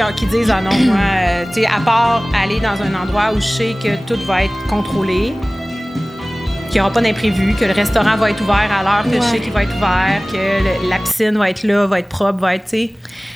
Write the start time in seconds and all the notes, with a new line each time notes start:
Already playing: D1 D2 A2 D3 A3 D4 F4 C5
0.22 D3 D5, kick, open hi-hat
0.48 A1 A3 E5, kick, open hi-hat
0.74 D3 F5, snare, open hi-hat
1.00 A2, kick, open hi-hat
1.26 F1 F2 G4 F5, kick, open hi-hat
1.52 C3, open hi-hat
1.78 G3, snare, open hi-hat
2.04 F1 F3 C5, open hi-hat
2.31 G3 D5, kick, open hi-hat
2.57 C2 C4 E5, kick, open hi-hat
2.83 G3 F5, snare, open hi-hat
3.09 F3 D5, kick, open hi-hat
3.34 C2 C3 C4 E4 E5, kick, open hi-hat
3.61 G3, open hi-hat
3.87 E4 E5, snare, open hi-hat
4.13 C2 C4 C5, open hi-hat
4.39 E4, kick, open hi-hat
4.65 G1 G4, kick, open hi-hat
4.91 E4, snare, open hi-hat
5.17 C4, kick, open hi-hat
5.43 E1 E2 B3 E5, kick, open hi-hat
5.69 B2, open hi-hat
5.95 G3, snare, open hi-hat
6.19 E1 E3 B4, open hi-hat
6.46 G3 E5, kick, open hi-hat
6.73 B1 B3, kick, open hi-hat
6.99 G3 E5, snare
7.24 E3 F5, mid tom
7.37 floor tom
7.50 D2 A2 D3 E3 A3 E4 D5, kick, crash
7.76 D3 A3 E4
7.89 kick
8.01 A1 A2 D3 A3 E4, snare, open hi-hat
8.27 D3 A3 E4 C5
8.53 D2 A2 D3 A3 E4 D5, kick, open hi-hat
8.81 D5
9.04 A2 D3 A3 E4, snare, open hi-hat
9.30 D3 A3 E4
9.56 A#1 A#2 F3 A#3 C#4 F4 A#4 C#5 F5, kick, open hi-hat
9.82 A#3 C#4 F4 A#4
9.95 kick
10.07 F1 A#3 C#4 F4 A#4 D#5, snare, open hi-hat
10.33 A#3 C#4 F4 A#4
10.59 A#1 A#2 F3 A#3 C#4 F4 A#4 C#5, kick, open hi-hat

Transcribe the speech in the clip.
qui disent, ah non, moi, euh, à part aller dans un endroit où je sais que tout va être contrôlé, qu'il n'y aura pas d'imprévu, que le restaurant va être ouvert à l'heure que je sais qu'il va être ouvert, que le- la piscine va être là, va être propre, va être, tu sais.